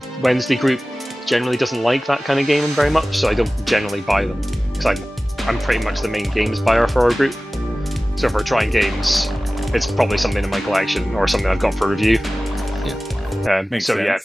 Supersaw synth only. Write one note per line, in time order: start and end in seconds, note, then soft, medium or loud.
0.00 0.17 C4 medium
0.00 0.17 C5 loud
0.25 0.81 D4 medium
0.25 0.81 D5 loud
0.89 1.45 A3 medium
0.89 1.45 A4 loud
1.53 2.09 A3 medium
1.53 2.10 A4 loud
2.18 2.74 G3 medium
2.18 2.74 G4 loud